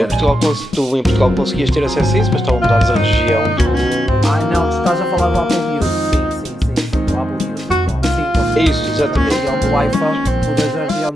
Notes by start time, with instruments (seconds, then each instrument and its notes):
Already playing: grand piano G#3 D#4 F4 C#5 D#5
0.10 upright bass A#1, grand piano G#5, closed hi-hat, muted conga
0.27 upright bass A#2, grand piano C6
0.41 grand piano C#6, snare, closed hi-hat, high conga
0.59 snare, closed hi-hat
0.73 open hi-hat, high conga
0.90 closed hi-hat
1.05 upright bass G#1, grand piano F#3 C4 F4 A#4, kick, snare
1.22 upright bass F#1
1.37 high tom
1.54 upright bass C2
1.69 grand piano C6, kick, low conga
1.86 grand piano F#3 C4 F4 G#4 A#5, muted upright bass stroke
2.00 upright bass G#1, grand piano F#3 C4 F4 C5 G#5, mid tom, muted conga, low conga
2.20 grand piano G5
2.32 grand piano F#5, mid tom, muted conga, high conga
2.49 grand piano F5, kick
2.62 upright bass G#1, tenor saxophone F4, grand piano D#5, mid tom, muted conga
2.81 upright bass G#2, grand piano C#5, kick
2.95 tenor saxophone D#4, grand piano C5, floor tom, high conga
3.13 kick
3.28 floor tom
3.45 floor tom
3.58 upright bass D#2, grand piano D#3 F#3 C#4 F4, tenor saxophone C#4, kick, closed hi-hat, muted conga
3.65 tenor saxophone C4
3.74 upright bass C#2, tenor saxophone C#4, snare, closed hi-hat
3.91 muted upright bass stroke, closed hi-hat
4.08 upright bass G#2, tenor saxophone C4, kick
4.23 tenor saxophone A#3, snare, closed hi-hat
4.39 grand piano D#3 F#3 C#4 D#4, muted upright bass stroke, closed hi-hat
4.53 upright bass D#2, grand piano C#3 D#3 F#3 F#4, closed hi-hat, muted conga
4.86 tenor saxophone C4, closed hi-hat, muted conga, high conga
5.17 upright bass D#2, tenor saxophone A#3, closed hi-hat, muted conga
5.34 upright bass D#3, closed hi-hat
5.50 snare, closed hi-hat, high conga
5.81 upright bass F2, grand piano D#3 G#3 C4 F4, tenor saxophone D#4, open hi-hat, high conga
6.12 kick, closed hi-hat, muted conga
6.29 upright bass D#2, closed hi-hat
6.44 muted upright bass stroke, closed hi-hat
6.62 upright bass A#2, kick, closed hi-hat
6.76 snare, closed hi-hat
6.93 grand piano D#3 G#3 C4 D#4, muted upright bass stroke, kick, closed hi-hat
7.07 upright bass F2, grand piano D#3 G#3 C4 D#4, closed hi-hat, muted conga
7.40 closed hi-hat, muted conga, high conga
7.57 snare, closed hi-hat
7.70 upright bass F2, tenor saxophone F#4, closed hi-hat, muted conga
7.88 upright bass C2, closed hi-hat
8.03 tenor saxophone F4, snare, closed hi-hat, high conga
8.34 upright bass A#1, grand piano D#3 G#3 A#3 F4, kick, open hi-hat
8.52 closed hi-hat
8.66 tenor saxophone D#4, kick, closed hi-hat, muted conga
8.83 upright bass G#1, snare, closed hi-hat
8.98 muted upright bass stroke, closed hi-hat
9.15 upright bass D#2, tenor saxophone C#4, kick
9.30 tenor saxophone C4, snare, closed hi-hat
9.47 grand piano D#3 G#3 A#3 C#4, muted upright bass stroke, closed hi-hat
9.62 upright bass A#1, grand piano D#3 G#3 A#3 F4, closed hi-hat, muted conga
9.93 tenor saxophone C#4, closed hi-hat, muted conga, high conga
10.25 upright bass A#1, tenor saxophone C4, closed hi-hat, muted conga
10.41 upright bass A#2, closed hi-hat
10.57 snare, closed hi-hat, high conga
10.89 tenor saxophone F4, open hi-hat, high conga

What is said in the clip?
era, Portugal, tu, em Portugal conseguias ter acesso a isso, mas estava a mudar a região do. Ah, não, tu estás a falar do Apple News, sim, sim, sim, sim, o Apple News atual. Sim, consegues. É isso, exatamente. A região do iPhone, mudas a região